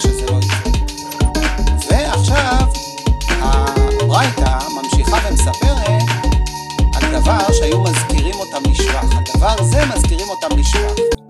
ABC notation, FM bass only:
X:1
M:4/4
L:1/16
Q:"Swing 16ths" 1/4=129
K:Bb
V:1 name="FM bass" clef=bass
G,,,2 G,,3 G,,, z4 G,,,3 F,,, D,, z | G,,,2 G,,3 G,,, z4 G,,,3 F,,, D,, z | B,,,2 B,,3 B,,, z4 B,,,3 _A,,, F,, z | B,,,2 B,,3 B,,, z4 B,,,3 _A,,, F,, z |
B,,,2 B,,3 B,,, z4 B,,,3 _A,,, F,, z | B,,,2 B,,3 B,,, z4 B,,,4 z B,,, |]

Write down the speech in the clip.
שזה לא יקרה. ועכשיו הברייתא ממשיכה ומספרת על דבר שהיו מזכירים אותם לשבח. על דבר זה מזכירים אותם לשבח.